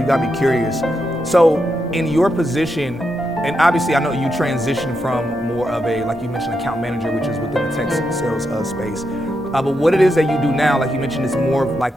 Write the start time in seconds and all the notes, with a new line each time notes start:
Already playing: D#3 C4 F5
0.13 E3 G5
0.32 G4
0.48 A#3 E5
0.65 C#4
0.83 E3 C5
1.01 G4
1.18 A#3
1.36 C#4 C#5
1.55 F3 D5
1.72 F4
1.90 A#3
2.10 D4
2.28 F3
2.46 F4
2.64 A#3
2.83 D4
3.00 F3 D#5
3.18 F4 F5
3.37 A3 A5
3.54 C4 G5
3.71 F3 A5
3.90 F4 G5
4.08 A3 F5
4.25 C4 D#5
4.43 A#3 D5
4.61 F4
4.77 A#3 C5
4.95 D4
5.12 A#3 D5
5.32 F4
5.49 A#3
5.66 D4 D#5
5.83 A#3 F5
6.02 F4
6.19 A#3
6.35 D4 G5
6.52 A#3 F5
6.70 F4
6.88 A#3
7.04 D4 D#5
7.21 D3 D5
7.39 F4
7.56 A#3 C5
7.74 D4
7.91 D3 A#4
8.08 F4
8.26 A#3
8.42 D4
8.59 G3
8.77 G4
8.94 A#3
9.11 D4
9.27 G3
9.44 G4
9.61 A#3
9.78 D4
9.93 D#3 G5
10.11 G4
10.28 A#3 F5
10.47 C4
10.62 D#3 D#5
10.81 G4
10.98 A#3
11.16 C4 D5
11.33 E3 C#5
11.51 G4
11.69 A#3